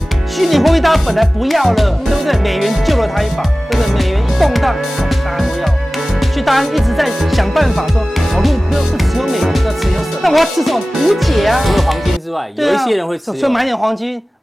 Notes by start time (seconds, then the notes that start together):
0.11 F#1 E3 A3 C#4 F#4, finger snap, kick, closed hi-hat
0.39 open hi-hat
0.52 F#2 E3 A3 C#4 F#4, closed hi-hat, low conga
0.66 kick, snare, closed hi-hat
0.94 F#1, finger snap, kick, open hi-hat, high conga
1.09 closed hi-hat, low conga
1.22 kick, closed hi-hat
1.50 finger snap, open hi-hat
1.64 F#2, closed hi-hat
1.78 A1, kick, snare, closed hi-hat
2.05 E1 E3 A3 C#4 F#4, open hi-hat
2.20 closed hi-hat
2.33 B1 D3 B3 C#4 A4 B4 E5 A5 C#6, kick, closed hi-hat
2.61 open hi-hat
2.75 F#1 D3 B3 C#4 A4, closed hi-hat, low conga
2.89 kick, snare, closed hi-hat
3.17 B1, kick, open hi-hat, high conga
3.31 closed hi-hat, low conga
3.44 D5, kick, closed hi-hat
3.72 B1 D3 B3 C#4 A4, finger snap, open hi-hat
3.87 B1, closed hi-hat
4.00 kick, snare, closed hi-hat
4.15 B1
4.28 C#5, open hi-hat, low conga
4.42 closed hi-hat
4.55 B1 D3 B3 C#4 A4 B5, finger snap, kick, closed hi-hat
4.83 open hi-hat
4.97 F#1 D3 B3 C#4 A4, closed hi-hat, low conga
5.11 kick, snare, closed hi-hat
5.39 B1, kick, open hi-hat, high conga
5.53 closed hi-hat
5.67 kick, closed hi-hat
5.94 D3 B3 C#4 A4, finger snap, open hi-hat
6.08 F#1, closed hi-hat
6.22 kick, snare, closed hi-hat
6.50 A4, open hi-hat
6.64 closed hi-hat
6.77 E1 E3 B3 D4 G#4 C#5 G#5 E6, kick, closed hi-hat
7.06 open hi-hat
7.19 E2 E3 B3 D4 G#4, closed hi-hat, low conga
7.33 B4, kick, snare, closed hi-hat
7.61 E1 A4, kick, open hi-hat, high conga
7.76 closed hi-hat, low conga
7.88 G#4, kick, closed hi-hat
8.16 E1 E3 B3 D4 G#4, finger snap, open hi-hat
8.30 E1, closed hi-hat
8.44 F#4, kick, snare, closed hi-hat
8.59 E1
8.72 G#4, open hi-hat, low conga
8.86 closed hi-hat
8.99 F#1 E3 A3 C#4 F#4 A4 F#5 C#6 E6, finger snap, kick, closed hi-hat
9.13 closed hi-hat, high conga
9.28 open hi-hat
9.41 F#2 E3 A3 C#4 F#4, closed hi-hat, low conga
9.55 kick, snare, closed hi-hat
9.70 closed hi-hat
9.82 F#1, finger snap, kick, open hi-hat, high conga
9.98 closed hi-hat, low conga
10.11 closed hi-hat, swell
10.38 finger snap, open hi-hat
10.53 closed hi-hat
10.66 F#4, snare, closed hi-hat
10.81 closed hi-hat
10.94 E3 A3 C#4 F#4 B4, open hi-hat
11.09 closed hi-hat
11.21 B1 D3 B3 D4 A4 B4 C#5 A5 C#6, kick, closed hi-hat, crash, tambourine, impact
11.36 tambourine, high conga
11.49 D5, open hi-hat
11.63 F#1 D3 B3 D4 A4 B4 C#5, closed hi-hat, tambourine, low conga
11.77 kick, snare, closed hi-hat, tambourine
11.91 finger snap, muted clean electric guitar stroke, tambourine
12.05 B1 D4 A4 B4 C#5, kick, open hi-hat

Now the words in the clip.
虚拟货币大家本来不要了，对不对？美元救了他一把，对不对？美元一动荡，哦，大家都要，所以大家一直在想办法说，我如果不不持有美元，要持有什么？但我要持什么？无解啊！除了黄金之外，有一些人会持有，所以买点黄金。